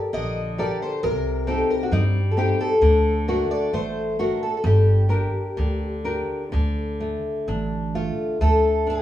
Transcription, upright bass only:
0.13 0.71 A#1 medium
1.03 1.61 C2 loud
1.91 2.50 G2 medium
2.81 3.41 D2 loud
3.73 4.32 A1 medium
4.64 5.25 G1 loud
5.58 6.20 D2 medium
6.53 7.15 D2 loud
7.48 8.08 A1 loud
8.41 9.00 D2 loud

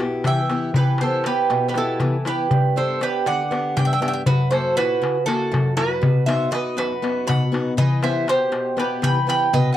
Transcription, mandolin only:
0.00 0.46 B4 medium
0.27 0.72 E5 medium
0.77 0.99 G4 medium
1.03 1.25 A4 medium
1.27 1.66 G4 medium
1.68 1.75 G4 medium
1.77 2.23 E4 medium
2.28 2.74 G4 medium
2.77 3.00 A4 medium
3.03 3.26 G4 medium
3.28 3.74 D5 medium
3.79 3.85 D5 medium
3.87 3.92 E5 soft
3.94 3.99 E5 medium
4.02 4.07 E5 medium
4.08 4.13 E5 medium
4.14 4.21 E5 medium
4.27 4.50 F#4 medium
4.53 4.76 A4 medium
4.78 5.24 F#4 medium
5.27 5.74 F#4 medium
5.77 6.24 F#4 medium
6.29 6.51 C5 medium
6.55 6.77 B4 medium
6.78 7.24 F#4 medium
7.29 7.75 F#5 medium
7.79 8.02 B4 medium
8.03 8.27 C5 medium
8.30 8.76 G4 medium
8.79 9.02 G4 medium
9.04 9.27 G5 medium
9.29 9.52 G5 medium
9.54 9.71 B4 medium
9.73 9.77 D#5 medium

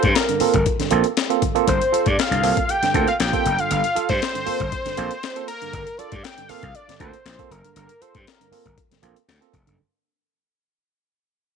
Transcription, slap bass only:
0.04 0.13 G2 loud
0.41 muted slap bass stroke soft
0.54 0.64 G1 medium
0.80 muted slap bass stroke medium
0.92 1.02 A#1 loud
1.68 1.78 G1 medium
1.93 muted slap bass stroke soft
2.07 2.16 G2 loud
2.18 muted slap bass stroke medium
2.31 2.51 C2 medium
2.83 muted slap bass stroke soft
2.95 3.05 D2 medium
3.20 3.30 A#1 loud
3.46 3.56 F#1 loud
3.71 3.81 G1 loud
3.97 muted slap bass stroke soft
4.10 4.19 G2 medium
4.47 muted slap bass stroke soft
4.60 4.70 G1 medium
4.86 muted slap bass stroke soft
4.98 5.08 A#1 loud
5.73 5.84 G1 medium
5.99 muted slap bass stroke soft
6.13 6.22 G2 loud
6.50 muted slap bass stroke medium
6.63 6.72 C2 medium
6.89 muted slap bass stroke soft
7.00 7.11 D2 loud
7.25 7.36 A#1 loud
7.51 7.61 F#1 medium
7.76 7.87 G1 loud
8.02 muted slap bass stroke soft
8.15 8.24 G2 medium
8.51 muted slap bass stroke soft
8.66 8.75 G1 medium
8.92 muted slap bass stroke medium
9.03 9.13 A#1 medium
9.28 9.39 D2 medium
9.54 9.64 F1 loud
9.68 9.77 F#1 medium

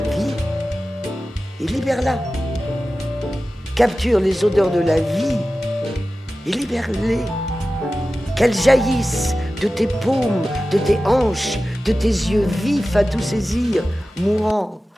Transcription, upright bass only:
0.05 0.37 D2 medium
0.38 0.70 E2 medium
0.70 1.02 F#2 medium
1.03 1.34 A2 medium
1.35 1.67 G2 medium
1.68 2.00 F2 medium
2.01 2.33 E2 medium
2.33 2.65 D2 medium
2.66 2.98 C2 medium
2.99 3.31 A#1 medium
3.31 3.44 A1 medium
3.43 3.54 G1 medium
3.54 3.64 F1 medium
3.65 3.85 C2 medium
3.86 muted upright bass stroke soft
3.98 4.29 D2 medium
4.30 4.62 E2 medium
4.63 4.83 F2 medium
4.85 muted upright bass stroke soft
4.96 5.28 G2 medium
5.29 5.61 C3 medium
5.62 5.94 A2 medium
5.96 6.27 G2 medium
6.27 6.60 D2 medium
6.61 6.93 E2 medium
6.94 7.26 A1 medium
7.27 7.59 G1 medium
7.60 7.80 F#1 medium
7.93 8.25 E1 medium
8.26 8.46 F#1 medium
8.47 muted upright bass stroke soft
8.58 8.90 G1 medium
8.91 9.23 B1 medium
9.24 9.56 D2 medium
9.57 9.88 E2 medium
9.89 10.21 G2 medium
10.21 10.54 A2 medium
10.54 10.87 G2 medium
10.88 11.20 F2 medium
11.21 11.53 D2 medium
11.53 11.86 B1 medium
11.86 12.19 C2 medium
12.20 12.52 A1 medium
12.53 12.85 A#1 medium
12.85 13.18 B1 medium
13.18 13.51 C2 medium
13.51 13.83 D2 medium
13.84 14.04 D#2 medium
14.06 muted upright bass stroke soft
14.17 14.49 F2 medium

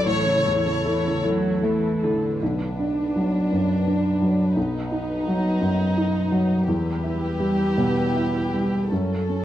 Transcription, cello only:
0.07 0.27 E3 medium
0.26 0.47 C#3 soft
0.46 0.67 E3 soft
0.66 0.85 C#3 soft
0.87 1.08 E3 soft
1.07 1.25 C#3 soft
1.26 1.67 F#3 medium
1.65 2.05 E3 medium
2.03 2.41 D3 medium

